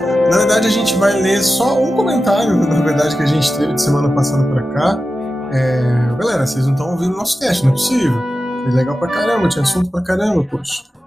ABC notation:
X:1
M:3/4
L:1/16
Q:1/4=74
K:G
V:1 name="Trumpet section"
[eg]8 [eg]4 | [df]8 [df]4 | [df]8- [df]2 z2 | B8 (3d2 B2 G2 |]
V:2 name="French horn section"
c8 C4 | D6 F2 D3 D | A,8 z4 | B,8 (3D2 B,2 G,2 |]
V:3 name="Trombone section" clef=bass
[G,C]8 [G,C]4 | [D,A,]8 [D,A,]4 | [D,A,]8- [D,A,]2 z2 | [D,G,]2 z8 z2 |]
V:4 name="Tuba" clef=bass
C,,12 | D,,12- | D,,8- D,,2 z2 | G,,,4 z8 |]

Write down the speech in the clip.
Na verdade, a gente vai ler só um comentário, na verdade, que a gente teve de semana passada para cá. É, galera, vocês não estão ouvindo nosso cast, não é possível. Foi legal pra caramba, tinha assunto pra caramba, poxa.